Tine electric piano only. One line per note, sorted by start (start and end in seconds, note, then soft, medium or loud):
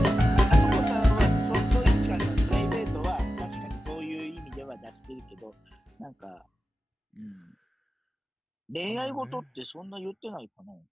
0.00 0.45 G#3 medium
0.00 0.45 B3 medium
0.00 0.45 C#4 medium
0.00 0.45 E4 medium
0.07 0.20 E5 medium
0.18 0.36 F#5 medium
0.36 0.51 G5 medium
0.51 1.11 G#3 medium
0.51 1.12 B3 medium
0.51 1.12 C#4 medium
0.51 1.11 E4 medium
0.51 0.69 G#5 medium
0.68 0.84 F#5 medium
0.83 1.02 F5 medium
1.02 1.18 E5 medium
1.17 1.78 G#3 medium
1.17 1.78 B3 medium
1.17 1.78 C#4 medium
1.17 1.78 E4 medium
1.17 2.14 F#5 medium
1.85 2.44 G#3 medium
1.85 2.44 B3 soft
1.85 2.45 C#4 medium
1.85 2.44 E4 medium
2.51 3.11 G#3 medium
2.51 3.11 B3 medium
2.51 3.11 C#4 medium
2.51 3.11 F#4 medium
3.04 3.19 A#5 medium
3.18 3.78 G#3 medium
3.18 3.78 B3 medium
3.18 3.78 C#4 medium
3.18 3.78 E4 medium
3.18 3.37 B5 medium
3.39 3.53 G#5 medium
3.53 3.70 A5 medium
3.71 3.86 G5 medium
3.85 4.45 G#3 medium
3.85 4.45 B3 medium
3.85 4.45 C#4 medium
3.85 4.45 F#4 medium
3.85 4.04 G#5 medium
4.05 4.19 B4 soft
4.18 4.36 E5 medium
4.37 4.52 G#5 medium
4.50 5.11 G#3 medium
4.50 5.11 B3 medium
4.50 5.11 C#4 soft
4.50 5.11 E4 medium
4.50 4.69 F#5 medium
4.71 4.85 G#5 medium
4.85 5.03 G5 medium
5.05 5.19 A5 medium
5.19 5.78 G#3 medium
5.19 5.78 B3 soft
5.19 5.78 C#4 soft
5.19 5.78 F#4 medium
5.19 5.38 G#5 medium
5.39 5.53 B4 soft
5.51 5.70 E5 medium
5.72 5.86 G#5 medium
5.86 6.45 G#3 medium
5.86 6.45 B3 medium
5.86 6.45 C#4 medium
5.86 6.45 E4 medium
5.86 6.07 F#5 medium